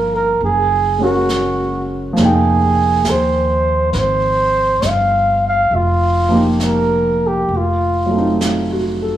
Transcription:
0.00 0.37 G1 medium
0.00 0.41 F3 soft
0.00 0.41 A#3 soft
0.00 0.41 D#4 soft
0.00 0.42 G4 medium
0.00 0.14 A#4 medium
0.16 0.41 A#4 medium
0.41 2.13 F#1 medium
0.41 1.04 G#4 medium
0.41 brush sweep soft
0.98 2.16 G#3 soft
0.98 2.17 C#4 soft
0.98 2.18 F#4 soft
1.03 1.89 F#4 medium
1.03 2.19 A#4 soft
1.29 snare soft
1.29 hi-hat pedal soft
2.13 3.00 F1 medium
2.13 5.69 F3 soft
2.13 5.71 A#3 soft
2.13 brush sweep soft
2.13 snare soft
2.21 5.73 D#4 soft
2.21 3.11 G#4 medium
2.21 5.75 G5 medium
3.04 3.89 D#2 medium
3.04 snare soft
3.04 hi-hat pedal soft
3.10 3.91 C5 medium
3.93 4.78 G#1 medium
3.93 4.00 B4 medium
3.93 brush sweep soft
3.93 snare soft
3.98 4.88 C5 medium
4.82 5.67 G1 medium
4.82 snare soft
4.82 hi-hat pedal soft
4.87 5.44 F5 medium
5.48 5.77 F5 medium
5.70 7.45 F1 medium
5.70 brush sweep soft
5.76 6.44 F4 medium
6.29 7.48 F3 soft
6.29 7.49 A#3 soft
6.29 7.50 D#4 soft
6.34 7.51 G4 soft
6.60 snare soft
6.60 hi-hat pedal soft
6.66 7.29 A#4 medium
7.27 7.58 G4 medium
7.49 9.17 F1 medium
7.49 brush sweep soft
7.57 8.45 F4 medium
8.06 9.17 F#3 soft
8.11 9.17 A3 soft
8.11 9.17 C4 soft
8.17 9.17 D#4 soft
8.41 8.99 F4 soft
8.41 snare soft
8.41 hi-hat pedal medium
8.72 9.17 F#4 soft
9.02 9.17 A4 soft

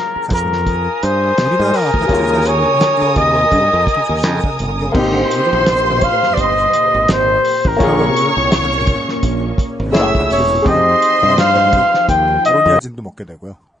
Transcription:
0.00 2.05 A#3 medium
0.00 2.06 C#4 medium
0.00 2.07 F4 medium
0.00 2.04 G#4 medium
0.00 0.28 A#4 medium
0.16 muted fingered electric bass stroke soft
0.30 0.87 F2 medium
0.30 1.05 A#4 medium
0.30 kick medium
0.30 closed hi-hat medium
0.53 snare soft
0.67 4.91 A#4 medium
0.67 4.91 G#5 medium
0.67 4.91 D#6 medium
0.67 kick medium
0.67 closed hi-hat medium
1.03 1.31 G2 medium
1.03 1.78 C5 medium
1.03 closed hi-hat medium
1.38 muted fingered electric bass stroke soft
1.38 snare loud
1.38 closed hi-hat medium
1.59 1.71 G#2 medium
1.74 2.49 A#4 medium
1.74 open hi-hat medium
1.94 2.06 D2 medium
1.94 kick loud
2.06 2.65 D#2 loud
2.06 2.15 G3 medium
2.06 4.90 A#3 medium
2.06 kick loud
2.06 closed hi-hat medium
2.10 4.93 G#3 medium
2.10 4.91 C#4 medium
2.10 4.93 F4 medium
2.45 3.17 C#5 loud
2.45 closed hi-hat medium
2.81 snare loud
2.81 closed hi-hat medium
3.02 muted fingered electric bass stroke soft
3.16 3.44 D#2 loud
3.16 4.56 D#5 loud
3.16 kick medium
3.16 closed hi-hat medium
3.52 3.68 G2 medium
3.52 kick medium
3.52 closed hi-hat medium
3.73 3.85 F2 loud
3.87 kick medium
3.87 closed hi-hat medium
4.09 4.23 D#2 medium
4.23 4.40 F2 medium
4.23 snare medium
4.23 closed hi-hat medium
4.44 kick medium
4.59 4.87 G1 medium
4.59 closed hi-hat medium
4.92 5.23 G#1 loud
4.92 9.90 A#2 medium
4.92 7.75 A#3 medium
4.92 7.77 A#3 medium
4.92 7.76 C4 medium
4.92 7.77 G4 loud
4.92 7.40 C5 loud
4.92 7.40 C6 loud
4.92 kick loud
4.92 crash loud
4.96 7.77 D#4 medium
4.96 7.78 G4 medium
4.96 6.05 C5 medium
5.31 closed hi-hat medium
5.53 6.08 A#1 medium
5.66 snare loud
5.66 closed hi-hat medium
6.01 6.35 F5 loud
6.01 kick medium
6.01 closed hi-hat medium
6.23 snare soft
6.34 6.42 D5 medium
6.34 kick medium
6.34 closed hi-hat medium
6.38 6.66 G1 medium
6.38 7.10 D#5 loud
6.73 closed hi-hat medium
6.94 7.06 G#1 medium
7.08 7.37 G#1 medium
7.08 7.69 C5 loud
7.08 snare loud
7.08 closed hi-hat medium
7.45 open hi-hat medium
7.65 7.77 A1 medium
7.65 8.38 A#4 medium
7.65 kick loud
7.77 9.88 A#3 medium
7.77 9.92 A#3 medium
7.77 9.89 C#4 medium
7.77 9.92 C#4 medium
7.77 9.55 C#5 loud
7.77 9.55 C#6 loud
7.77 kick loud
7.77 closed hi-hat medium
7.81 8.08 A#1 loud
7.81 9.90 F4 medium
7.81 9.92 G#4 medium
8.16 closed hi-hat medium
8.37 8.92 C2 medium
8.52 snare loud
8.52 closed hi-hat medium
8.87 kick medium
8.87 closed hi-hat medium
9.09 snare soft
9.23 9.51 A#1 medium
9.23 kick medium
9.23 closed hi-hat medium
9.58 kick loud
9.58 closed hi-hat medium
9.80 9.94 G#1 medium
9.92 10.10 F#1 medium
9.92 10.01 G#3 medium
9.92 10.65 C#4 medium
9.92 10.66 E4 medium
9.92 10.61 G#4 medium
9.92 10.29 E5 medium
9.92 10.29 E6 loud
9.92 snare loud
9.92 closed hi-hat medium
9.99 10.68 A3 medium
10.15 10.27 C#2 medium
10.15 kick medium
10.30 10.59 E1 loud
10.30 10.69 C#5 loud
10.30 open hi-hat medium
10.62 10.94 F2 loud
10.62 12.77 F3 medium
10.62 12.75 C4 medium
10.62 12.78 D#4 medium
10.62 12.74 G#4 medium
10.62 12.77 G5 medium
10.62 kick loud
10.62 closed hi-hat medium
10.67 12.76 D#4 medium
10.67 12.77 G4 medium
10.67 12.41 C5 loud
10.67 11.38 D#5 loud
10.67 12.41 C6 loud
11.02 closed hi-hat medium
11.23 11.78 G2 medium
11.38 12.05 F5 loud
11.38 snare loud
11.38 closed hi-hat medium
11.73 kick medium
11.73 closed hi-hat medium
11.94 snare soft
12.09 12.37 D#2 medium
12.09 12.42 G5 loud
12.09 kick medium
12.09 closed hi-hat medium
12.45 12.79 D#5 loud
12.45 closed hi-hat medium
12.66 12.77 F2 medium

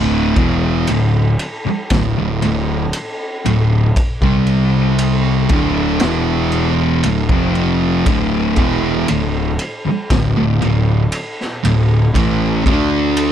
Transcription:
0.00 0.33 D1 medium
0.00 0.36 D2 medium
0.00 0.36 A2 loud
0.00 0.36 D3 loud
0.36 0.85 E1 loud
0.36 0.87 E2 medium
0.36 0.87 B2 loud
0.36 0.88 E3 loud
0.36 kick loud
0.36 ride medium
0.87 1.37 D1 medium
0.87 1.30 D2 medium
0.87 1.30 A2 medium
0.87 ride loud
1.39 ride medium
1.66 muted distorted electric guitar stroke medium
1.66 muted picked electric bass stroke soft
1.90 2.15 D1 medium
1.90 2.15 D2 medium
1.90 2.16 A2 medium
1.90 kick loud
1.90 snare loud
1.90 ride loud
2.16 2.42 D1 medium
2.16 2.41 D2 medium
2.16 2.41 A2 medium
2.42 2.91 D1 medium
2.42 2.84 D2 medium
2.42 2.84 A2 medium
2.42 ride medium
2.93 ride loud
3.45 3.94 D1 medium
3.45 3.86 D2 medium
3.45 3.86 A2 medium
3.45 ride medium
3.96 kick loud
3.96 ride loud
4.22 5.46 C2 medium
4.22 5.49 C3 loud
4.22 5.49 G3 loud
4.22 5.49 C4 medium
4.22 kick loud
4.47 ride medium
4.99 ride loud
5.49 5.98 D1 loud
5.49 6.00 D2 medium
5.49 6.00 A2 medium
5.49 6.01 D3 medium
5.49 kick loud
5.49 ride medium
6.00 7.01 E1 loud
6.00 7.03 E2 medium
6.00 7.03 B2 loud
6.00 7.03 E3 loud
6.00 snare loud
6.00 ride medium
6.52 ride medium
7.03 7.29 D1 medium
7.03 7.29 D2 medium
7.03 7.30 A2 medium
7.03 ride medium
7.29 8.02 F1 medium
7.29 8.05 F2 medium
7.29 8.05 C3 loud
7.29 8.06 F3 loud
7.29 kick loud
7.55 ride medium
8.06 8.54 D1 medium
8.06 8.56 D2 medium
8.06 8.56 A2 loud
8.06 8.56 D3 loud
8.06 kick loud
8.06 ride loud
8.56 9.05 E1 loud
8.56 9.07 E2 medium
8.56 9.07 B2 medium
8.56 9.08 E3 loud
8.56 kick medium
8.56 ride medium
9.08 9.57 D1 medium
9.08 9.50 D2 medium
9.08 9.50 A2 medium
9.08 ride medium
9.59 ride medium
9.86 muted distorted electric guitar stroke medium
9.86 muted picked electric bass stroke soft
10.10 10.34 D1 medium
10.10 10.36 D2 medium
10.10 10.36 A2 medium
10.10 kick loud
10.10 snare loud
10.10 ride medium
10.37 10.61 D1 medium
10.37 10.61 D2 medium
10.37 10.61 A2 medium
10.62 11.10 D1 medium
10.62 11.03 D2 medium
10.62 11.03 A2 medium
10.62 ride medium
11.12 ride loud
11.41 snare soft
11.65 12.12 D1 medium
11.65 12.06 D2 medium
11.65 12.06 A2 medium
11.65 ride medium
12.14 12.63 A1 loud
12.14 12.64 A2 loud
12.14 12.65 E3 loud
12.14 12.65 A3 loud
12.14 kick loud
12.14 ride loud
12.65 13.31 D2 loud
12.65 13.31 D3 medium
12.65 13.31 A3 loud
12.65 13.31 D4 loud
12.65 kick medium
12.65 ride medium
13.17 ride loud

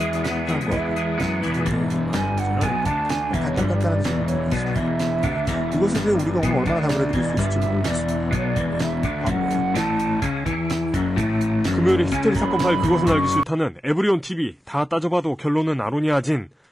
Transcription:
0.00 0.58 E2 loud
0.00 0.95 E2 medium
0.00 0.71 E3 medium
0.00 1.65 G#3 medium
0.00 0.46 G#3 medium
0.00 0.23 B3 medium
0.00 1.64 E4 medium
0.00 1.65 F#4 medium
0.00 0.49 E5 medium
0.00 closed hi-hat medium
0.13 snare soft
0.13 closed hi-hat medium
0.24 1.17 B3 medium
0.24 snare loud
0.24 closed hi-hat medium
0.47 0.95 G#3 medium
0.47 closed hi-hat medium
0.61 closed hi-hat soft
0.71 1.20 E2 medium
0.71 1.41 E3 medium
0.71 1.39 E5 loud
0.71 kick medium
0.71 closed hi-hat medium
0.96 1.68 G#3 medium
0.96 closed hi-hat medium
1.18 1.42 F#2 medium
1.18 1.67 B3 medium
1.18 kick medium
1.18 snare medium
1.18 closed hi-hat medium
1.43 1.66 E2 medium
1.43 1.67 E3 medium
1.43 closed hi-hat medium
1.54 closed hi-hat medium
1.66 2.12 E1 medium
1.66 2.14 E2 loud
1.66 kick loud
1.66 closed hi-hat medium
1.90 closed hi-hat medium
2.13 2.60 G1 medium
2.13 2.61 G2 loud
2.13 2.41 G#5 medium
2.13 snare loud
2.13 closed hi-hat medium
2.37 2.64 F#5 medium
2.37 closed hi-hat medium
2.61 2.85 B1 loud
2.61 2.85 B2 medium
2.61 2.87 G#5 loud
2.61 kick loud
2.61 closed hi-hat loud
2.85 3.31 D2 medium
2.85 3.33 D3 medium
2.85 3.11 A5 medium
2.85 kick loud
2.85 closed hi-hat medium
3.09 3.35 G#5 medium
3.09 snare medium
3.09 closed hi-hat medium
3.33 3.56 E1 medium
3.33 3.57 E2 loud
3.33 3.47 E5 medium
3.33 kick loud
3.33 closed hi-hat medium
3.47 3.58 C#5 medium
3.57 4.02 G1 loud
3.57 4.05 G2 loud
3.57 4.29 D5 loud
3.57 kick loud
3.57 closed hi-hat medium
3.81 closed hi-hat medium
4.04 4.49 E1 medium
4.04 4.52 E2 loud
4.04 snare loud
4.04 closed hi-hat medium
4.28 4.53 C#5 medium
4.28 closed hi-hat medium
4.51 4.75 B1 medium
4.51 4.76 B2 medium
4.51 4.77 D5 medium
4.51 kick medium
4.51 closed hi-hat medium
4.65 snare soft
4.75 5.21 E1 medium
4.75 5.23 E2 loud
4.75 5.95 E5 medium
4.75 kick loud
4.75 closed hi-hat medium
4.99 snare medium
4.99 closed hi-hat medium
5.23 5.46 D2 medium
5.23 5.47 D3 loud
5.23 kick loud
5.23 closed hi-hat medium
5.47 5.92 E1 medium
5.47 5.94 E2 loud
5.47 kick loud
5.47 closed hi-hat medium
5.72 closed hi-hat medium
5.95 6.40 G1 medium
5.95 6.42 G2 medium
5.95 snare loud
5.95 closed hi-hat medium
6.19 closed hi-hat medium
6.43 6.65 B1 medium
6.43 6.66 B2 loud
6.43 6.68 B4 medium
6.43 kick loud
6.43 closed hi-hat loud
6.66 7.11 D2 medium
6.66 7.14 D3 medium
6.66 7.40 D5 medium
6.66 kick loud
6.66 closed hi-hat medium
6.89 snare loud
6.89 closed hi-hat medium
7.13 7.36 E1 medium
7.13 7.37 E2 loud
7.13 kick loud
7.13 closed hi-hat medium
7.37 7.82 G1 loud
7.37 7.84 G2 loud
7.37 7.89 E5 loud
7.37 kick loud
7.37 closed hi-hat medium
7.62 closed hi-hat medium
7.84 8.30 E1 medium
7.84 8.32 E2 loud
7.84 8.34 D5 medium
7.84 snare loud
7.84 closed hi-hat medium
8.09 closed hi-hat medium
8.31 8.55 B1 loud
8.31 8.55 B2 medium
8.31 kick loud
8.31 closed hi-hat medium
8.36 8.85 D5 loud
8.56 9.01 E1 medium
8.56 9.03 E2 loud
8.56 kick loud
8.56 closed hi-hat medium
8.79 snare loud
8.79 closed hi-hat medium
8.84 9.32 E5 medium
9.03 9.26 D2 medium
9.03 9.27 D3 medium
9.03 kick loud
9.03 closed hi-hat medium
9.26 9.72 F#1 medium
9.26 9.74 F#2 loud
9.26 kick loud
9.26 closed hi-hat medium
9.31 9.78 F#5 loud
9.51 closed hi-hat medium
9.75 10.19 A1 medium
9.75 10.22 A2 loud
9.75 10.23 A5 loud
9.75 snare loud
9.75 closed hi-hat medium
9.99 closed hi-hat medium
10.22 10.44 C#2 medium
10.22 10.45 C#3 loud
10.22 kick loud
10.22 closed hi-hat loud
10.46 10.90 E2 medium
10.46 10.93 E3 medium
10.46 kick loud
10.46 closed hi-hat medium
10.70 snare loud
10.70 closed hi-hat medium
10.94 11.16 F#1 loud
10.94 11.17 F#2 loud
10.94 kick loud
10.94 closed hi-hat medium
11.16 11.61 A1 loud
11.16 11.64 A2 loud
11.16 kick loud
11.16 closed hi-hat loud
11.41 closed hi-hat medium
11.64 12.09 F#1 medium
11.64 12.12 F#2 loud
11.64 snare loud
11.64 closed hi-hat medium
11.89 closed hi-hat medium
12.12 12.34 C#2 medium
12.12 12.35 C#3 loud
12.12 12.20 G#5 medium
12.12 kick loud
12.12 closed hi-hat medium
12.35 12.80 F#1 medium
12.35 12.83 F#2 loud
12.35 13.08 B5 loud
12.35 kick loud
12.35 closed hi-hat medium
12.59 snare loud
12.59 closed hi-hat medium
12.83 13.05 E1 loud
12.83 13.06 E2 loud
12.83 kick loud
12.83 closed hi-hat medium
13.06 13.43 F#1 loud
13.06 13.43 F#2 loud
13.06 13.43 C#6 loud
13.06 kick loud
13.06 closed hi-hat medium
13.32 closed hi-hat medium

